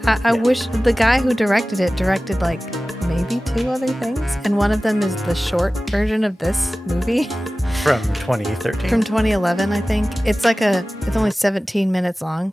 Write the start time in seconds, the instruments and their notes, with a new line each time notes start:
Already playing: analog synth pad G#3 A#3 C#4
0.03 bass clarinet G2, synth stab A#3 C#4 G#4, kick, shaker
0.16 cross-stick, shaker
0.32 shaker
0.44 bass clarinet F2, synth stab A#3 C#4 G#4, closed hi-hat, shaker
0.61 cross-stick, shaker
0.73 synth stab A#3 C#4 G#4, kick, shaker
0.89 shaker
1.02 kick, closed hi-hat, shaker
1.17 synth stab A#3 C#4 G#4, shaker
1.30 cross-stick, shaker
1.47 shaker
1.59 synth stab A#3 C#4 G#4, closed hi-hat, shaker
1.75 shaker
1.87 analog synth pad C3 G3 D#4, bass clarinet C3, synth stab C4 D#4 A#4, kick, shaker
2.04 shaker
2.16 cross-stick, closed hi-hat, shaker
2.32 bass clarinet A#2, synth stab C4 D#4 A#4, kick, shaker
2.45 cross-stick, shaker
2.61 shaker
2.73 bass clarinet C3, synth stab C4 D#4 A#4, closed hi-hat, shaker
2.89 cross-stick, shaker
3.02 bass clarinet C3, synth stab C4 D#4 A#4, kick, shaker
3.18 shaker
3.30 closed hi-hat, shaker
3.46 bass clarinet C#3, synth stab C4 D#4 A#4, kick, shaker
3.59 cross-stick, clap, shaker
3.75 shaker
3.87 bass clarinet C3, synth stab C4 D#4 A#4, closed hi-hat, shaker
4.03 cross-stick, shaker
4.16 bass clarinet C#3, analog synth pad C#3 C#4 F4 G#4, synth stab C#4 F4 G#4, kick, shaker
4.32 shaker
4.45 cross-stick, closed hi-hat, shaker
4.60 bass clarinet A#2, synth stab C#4 F4 G#4, kick, shaker
4.73 cross-stick, shaker
4.89 shaker
5.01 bass clarinet G#2, synth stab C#4 F4 G#4, closed hi-hat, shaker
5.18 shaker
5.30 synth stab C#4 F4 G#4, kick, shaker
5.46 cross-stick, shaker
5.59 kick, closed hi-hat, shaker
5.75 synth stab C#4 F4 G#4, shaker
5.88 kick, snare
6.44 bass clarinet F2, analog synth pad G#3 C4 F4, synth stab C4 F4 G#4, kick, shaker
6.61 shaker
6.73 cross-stick, closed hi-hat, shaker
6.89 bass clarinet D#2, synth stab C4 F4 G#4, kick, shaker
7.02 cross-stick, shaker
7.18 shaker
7.30 bass clarinet F2, synth stab C4 F4 G#4, closed hi-hat, shaker
7.46 cross-stick, shaker
7.59 bass clarinet F2, kick, shaker
7.75 shaker
7.87 closed hi-hat, shaker
8.04 bass clarinet G2, kick, shaker
8.16 cross-stick, clap, shaker
8.33 shaker
8.44 bass clarinet F2, synth stab C4 F4 G#4, closed hi-hat, shaker
8.60 cross-stick, shaker
8.73 bass clarinet A#2, synth stab A#3 C#4 G#4, analog synth pad A#3 C#4, kick, shaker
8.89 shaker
9.02 cross-stick, closed hi-hat, shaker
9.17 bass clarinet G2, synth stab A#3 C#4 G#4, kick, shaker
9.31 cross-stick, shaker
9.46 shaker
9.59 bass clarinet F2, synth stab A#3 C#4 G#4, closed hi-hat, shaker
9.75 cross-stick, shaker
9.87 kick, shaker
10.04 shaker
10.16 kick, closed hi-hat, shaker
10.32 shaker
10.45 cross-stick, clap, shaker
10.61 shaker
10.73 synth stab A#3 C#4 G#4, closed hi-hat, shaker
10.89 shaker
11.02 analog synth pad C3 G3 D#4, bass clarinet C3, synth stab C4 D#4 A#4, kick, shaker
11.18 shaker
11.30 cross-stick, closed hi-hat, shaker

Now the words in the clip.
I, I Yeah. wish the guy who directed it directed like maybe two other things, and one of them is the short version of this movie From 2013. from 2011, I think. It's like a, it's only 17 minutes long.